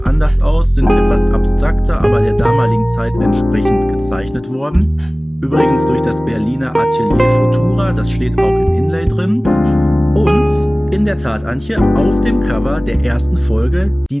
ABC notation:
X:1
M:4/4
L:1/8
Q:"Swing" 1/4=51
K:Eb
V:1 name="Hollow-body jazz guitar"
G A2 A B2 G2- | G B2 B c2 G2- | G A3 z4 |]
V:2 name="Grand piano"
z [F,A,CEg]3 z [F,A,CDG]3 | z [F,CEGB]3 [CDFG]4 | [F,A,CDF]4 [F,A,=B,DG]4 |]
V:3 name="Upright bass" clef=bass
F,,,3 A,,, B,,,3 z | E,,4 B,,,2- (3B,,, F,, =A,, | D,,4 G,,,2 _D,,2 |]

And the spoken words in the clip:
anders aus, sind etwas abstrakter, aber der damaligen Zeit entsprechend gezeichnet worden. Übrigens durch das Berliner Atelier Futura, das steht auch im Inlay drin. Und in der Tat, Antje, auf dem Cover der ersten Folge, die